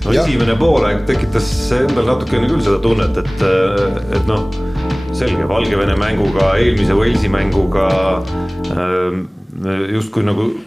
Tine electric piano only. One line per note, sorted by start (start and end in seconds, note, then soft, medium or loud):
0.00 0.78 G3 medium
0.00 0.78 A#3 medium
0.00 0.78 D4 medium
0.00 0.78 A4 loud
0.78 1.02 G3 medium
0.78 1.02 A#3 medium
0.78 1.02 D4 medium
0.78 1.02 A4 medium
1.15 1.69 G3 medium
1.15 1.69 A#3 medium
1.15 1.69 D4 medium
1.15 1.70 A4 medium
1.75 2.24 G3 medium
1.75 2.24 A#3 medium
1.75 2.24 D4 medium
1.75 2.25 A4 medium
2.28 3.74 G3 medium
2.28 3.75 A#3 medium
2.28 3.75 D4 medium
2.28 3.75 A4 medium
3.78 4.02 G3 medium
3.78 4.02 A#3 medium
3.78 4.02 D4 medium
3.78 4.02 A4 medium
4.15 4.69 F3 medium
4.15 4.69 C4 medium
4.15 4.69 D#4 medium
4.15 4.70 A4 medium
4.75 5.24 F3 medium
4.75 5.24 C4 medium
4.75 5.24 D#4 medium
4.75 5.25 A4 medium
5.27 6.74 F3 medium
5.27 6.74 C4 medium
5.27 6.75 D#4 medium
5.27 6.75 A4 medium
6.77 7.02 F3 medium
6.77 7.02 C4 medium
6.77 7.02 D#4 medium
6.77 7.02 A4 loud
7.15 7.69 F3 medium
7.15 7.69 C4 medium
7.15 7.69 D#4 medium
7.15 7.70 A4 loud
7.75 8.24 F3 medium
7.75 8.24 C4 medium
7.75 8.24 D#4 medium
7.75 8.24 A4 medium
8.28 8.80 F3 medium
8.28 8.80 C4 medium
8.28 8.80 D#4 medium
8.28 8.80 A4 loud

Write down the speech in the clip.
no Ja- esimene poolaeg tekitas endal natukene küll seda tunnet, et, et noh, selge Valgevene mänguga, eelmise Walesi mänguga ähm, justkui nagu